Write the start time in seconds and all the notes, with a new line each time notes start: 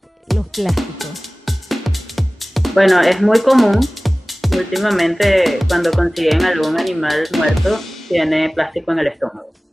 0.31 kick, closed hi-hat, maracas
0.54 open hi-hat, maracas
0.69 kick, closed hi-hat, maracas
0.77 snare, closed hi-hat, maracas
1.00 cross-stick, open hi-hat, maracas
1.15 closed hi-hat, maracas
1.24 closed hi-hat, maracas
1.48 kick, cross-stick, open hi-hat, maracas
1.62 maracas
1.71 snare, closed hi-hat, maracas
1.86 kick
1.94 open hi-hat, maracas
2.09 closed hi-hat, maracas
2.18 kick, closed hi-hat, maracas
2.41 open hi-hat, maracas
2.56 kick, closed hi-hat, maracas
2.65 snare, closed hi-hat, maracas
2.88 open hi-hat, maracas
3.03 snare, closed hi-hat, maracas
3.12 closed hi-hat, maracas
3.35 cross-stick, open hi-hat, maracas
3.50 open hi-hat, maracas
3.58 snare, closed hi-hat, maracas
3.74 kick
3.82 open hi-hat, maracas
3.97 closed hi-hat, maracas
4.05 kick, closed hi-hat, maracas
4.29 open hi-hat, maracas
4.44 kick, closed hi-hat, maracas
4.52 snare, closed hi-hat, maracas
4.75 cross-stick, open hi-hat, maracas
4.91 closed hi-hat, maracas
4.99 closed hi-hat, maracas
5.22 kick, cross-stick, open hi-hat, maracas
5.37 maracas
5.46 snare, closed hi-hat, maracas
5.61 kick
5.70 open hi-hat, maracas
5.84 closed hi-hat, maracas
5.93 kick, closed hi-hat
6.16 open hi-hat
6.31 kick, closed hi-hat
6.40 snare, closed hi-hat
6.63 open hi-hat
6.78 snare, closed hi-hat
6.87 closed hi-hat
7.10 cross-stick, open hi-hat
7.25 open hi-hat
7.34 snare, closed hi-hat
7.49 kick
7.57 kick, crash